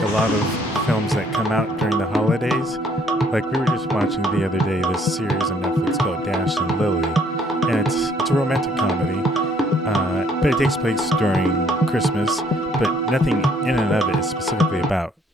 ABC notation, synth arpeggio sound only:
X:1
M:4/4
L:1/16
Q:"Swing 16ths" 1/4=129
K:Clyd
V:1 name="Synth arpeggio sound" clef=bass
z E, z D, z3 E, z D, z3 E, z D, | z3 E, z D, z3 E, z D, z3 E, | z D, z3 E, z D, z3 E, z D, z2 | z E, z D, z3 E, z D, D, z2 E, z2 |
z E, z D, z3 E, z D, z3 E, z D, | z3 E, z D, z3 E, z D, z3 E, | z D, z3 E, z D, z3 E, z D, z2 | z E, z D, z3 E, z D, z3 E, z D, |]